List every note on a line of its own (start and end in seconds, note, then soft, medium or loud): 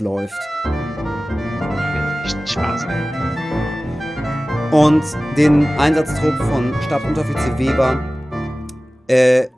0.17 0.24 G5 medium
0.32 0.40 F5 medium
0.40 0.65 E5 medium
0.64 0.79 D2 medium
0.64 0.68 A2 soft
0.64 0.78 D3 medium
0.64 0.78 F3 soft
0.64 0.79 A3 soft
0.64 0.79 E4 medium
0.64 0.68 C5 medium
0.72 0.96 A#2 medium
0.72 0.96 D5 medium
0.97 1.11 A1 soft
0.97 1.11 A2 soft
0.97 1.01 A2 soft
0.97 1.10 D3 soft
0.97 1.11 F3 soft
0.97 1.11 A3 soft
0.97 1.11 E4 soft
0.97 1.01 D5 medium
1.05 1.27 G2 medium
1.05 1.27 A#4 medium
1.28 1.42 D2 soft
1.28 1.43 D2 soft
1.28 1.33 A2 medium
1.28 1.42 D3 soft
1.28 1.42 F3 soft
1.28 1.43 A3 soft
1.28 1.43 E4 soft
1.28 1.33 C5 medium
1.37 1.60 A#2 medium
1.37 1.60 D5 medium
1.45 1.60 F1 soft
1.49 1.53 E2 soft
1.49 1.57 F2 soft
1.57 1.74 G1 medium
1.57 1.61 F#2 soft
1.57 1.74 G2 medium
1.57 1.74 D3 medium
1.57 1.74 G3 soft
1.57 1.74 A#3 soft
1.57 1.74 F4 medium
1.57 1.65 F5 medium
1.62 1.65 D3 medium
1.70 1.77 C3 soft
1.70 1.78 E5 medium
1.77 2.22 D3 medium
1.77 2.26 F5 medium
1.92 2.06 D2 soft
1.92 2.06 D3 soft
1.92 2.06 G3 soft
1.92 2.06 A#3 soft
1.92 2.06 F4 soft
2.24 2.38 G1 soft
2.24 2.38 G2 soft
2.24 2.47 G2 medium
2.24 2.38 D3 soft
2.24 2.38 G3 soft
2.24 2.38 A#3 soft
2.24 2.38 F4 soft
2.24 2.50 C5 medium
2.48 2.52 A#2 medium
2.48 2.52 D5 medium
2.56 2.69 E2 medium
2.56 2.70 E2 medium
2.56 2.78 A#2 medium
2.56 2.70 E3 medium
2.56 2.69 G3 soft
2.56 2.70 A#3 medium
2.56 2.70 G4 medium
2.56 2.79 E5 medium
2.80 2.83 D3 medium
2.80 2.84 F5 medium
2.87 3.01 A#1 soft
2.87 3.02 A#1 medium
2.87 3.01 A#2 soft
2.87 3.01 E3 soft
2.87 3.10 E3 medium
2.87 3.01 G3 soft
2.87 3.01 A#3 soft
2.87 3.02 G4 soft
2.87 3.10 G5 medium
3.12 3.34 C3 medium
3.12 3.35 E5 medium
3.20 3.33 E2 soft
3.20 3.34 E2 medium
3.20 3.33 E3 soft
3.20 3.33 G3 soft
3.20 3.33 A#3 soft
3.20 3.33 G4 soft
3.36 3.80 E3 medium
3.36 3.80 A5 medium
3.51 3.65 A1 medium
3.51 3.65 A2 medium
3.51 3.65 D3 medium
3.51 3.65 E3 soft
3.51 3.65 A3 soft
3.51 3.65 E4 medium
3.83 3.97 E1 soft
3.83 3.97 E2 soft
3.83 3.97 D3 soft
3.83 3.97 E3 soft
3.83 3.97 A3 soft
3.83 3.97 E4 soft
4.00 4.15 E3 medium
4.00 4.16 G5 medium
4.16 4.29 A1 soft
4.16 4.30 A1 soft
4.16 4.30 A2 soft
4.16 4.29 C#3 soft
4.16 4.20 C#3 medium
4.16 4.29 E3 soft
4.16 4.30 A3 soft
4.16 4.30 E4 soft
4.16 4.20 F5 medium
4.24 4.47 C#3 medium
4.24 4.46 E5 medium
4.48 4.62 A#1 medium
4.48 4.56 F2 medium
4.48 4.62 A#2 medium
4.48 4.61 D3 medium
4.48 4.61 F3 soft
4.48 4.62 A#3 soft
4.48 4.62 F4 medium
4.48 4.56 C5 medium
4.56 4.79 A#2 soft
4.56 4.79 D5 medium
4.80 4.94 F1 soft
4.80 4.94 F2 soft
4.80 4.84 A#2 soft
4.80 4.94 D3 soft
4.80 4.94 F3 soft
4.80 4.94 A#3 soft
4.80 4.94 F4 soft
4.80 4.84 D5 medium
4.88 5.11 G2 medium
4.88 5.10 A#4 medium
5.12 5.26 A#1 soft
5.12 5.20 F2 medium
5.12 5.26 A#2 soft
5.12 5.25 D3 soft
5.12 5.26 F3 soft
5.12 5.26 A#3 soft
5.12 5.26 F4 soft
5.12 5.20 C5 medium
5.20 5.43 A#2 medium
5.20 5.43 D5 medium
5.28 5.43 F1 soft
5.28 5.36 E2 soft
5.36 5.40 F2 soft
5.36 5.44 F#2 soft
5.44 5.57 G1 medium
5.44 5.58 G2 medium
5.44 5.57 D3 medium
5.44 5.48 D3 medium
5.44 5.57 G3 soft
5.44 5.58 A#3 soft
5.44 5.58 G4 medium
5.44 5.47 F5 medium
5.52 5.57 C3 medium
5.52 5.56 E5 medium
5.60 5.90 D3 medium
5.60 5.90 F5 medium
5.76 5.89 D2 soft
5.76 5.90 D2 soft
5.76 5.89 D3 soft
5.76 5.89 G3 soft
5.76 5.89 A#3 soft
5.76 5.90 G4 soft
5.91 6.00 E3 medium
5.91 5.99 G5 medium
6.08 6.21 G1 medium
6.08 6.21 G1 soft
6.08 6.21 G2 soft
6.08 6.21 D3 soft
6.08 6.12 D3 medium
6.08 6.21 G3 soft
6.08 6.21 A#3 soft
6.08 6.22 G4 soft
6.08 6.11 F5 medium
6.15 6.39 C3 medium
6.15 6.38 E5 medium
6.39 6.53 A1 medium
6.39 6.53 A2 medium
6.39 6.44 A2 medium
6.39 6.53 C#3 medium
6.39 6.53 G3 medium
6.39 6.53 A3 medium
6.39 6.53 E4 medium
6.39 6.43 C#5 medium
6.48 6.71 A#2 medium
6.48 6.70 D5 medium
6.72 6.85 E1 soft
6.72 6.85 E2 soft
6.72 7.02 A2 medium
6.72 6.85 C#3 soft
6.72 6.85 G3 soft
6.72 6.85 A3 soft
6.72 6.85 E4 soft
6.72 7.05 C#5 medium
7.03 7.17 A1 soft
7.03 7.17 A2 soft
7.03 7.17 C#3 soft
7.03 7.11 C#3 medium
7.03 7.17 G3 soft
7.03 7.17 A3 soft
7.03 7.17 E4 soft
7.03 7.11 E5 medium
7.19 7.34 A2 soft
7.19 7.34 D5 medium
7.35 7.47 D2 medium
7.35 7.45 D3 medium
7.35 7.45 E3 medium
7.35 7.45 F3 medium
7.35 7.46 D5 medium
7.35 7.46 E5 medium
7.35 7.45 F5 medium
7.66 7.79 D2 medium
7.66 7.77 D3 medium
7.66 7.77 E3 medium
7.66 7.77 F3 medium
7.66 7.77 D5 medium
7.66 7.77 E5 medium
7.66 7.77 F5 medium
7.82 7.95 D2 medium
7.82 7.93 D3 medium
7.82 7.93 E3 medium
7.82 7.93 F3 medium
7.82 7.93 D5 medium
7.82 7.93 E5 medium
7.82 7.93 F5 medium
8.31 8.45 D2 soft
8.31 8.47 A2 medium
8.31 8.45 D4 soft
8.31 8.45 E4 soft
8.31 8.45 F4 soft
8.31 8.47 D5 medium